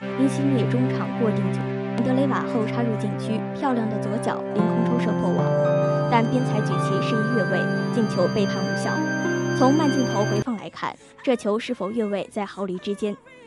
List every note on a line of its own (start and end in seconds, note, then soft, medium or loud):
0.00 4.30 C3 medium
0.00 4.31 G3 medium
4.31 10.42 C3 medium
4.31 10.42 G3 medium
4.31 10.42 G6 medium
4.58 5.42 F3 medium
5.38 8.64 D3 medium
5.65 6.92 D#6 medium
6.71 10.13 D6 medium
8.95 10.42 D#4 medium
9.24 10.42 F4 medium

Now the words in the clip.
因西涅中场过顶球，德雷瓦后插入禁区，漂亮的左脚凌空抽射破网，但边裁举旗示意越位，进球被判无效。从慢镜头回放来看，这球是否越位在毫厘之间。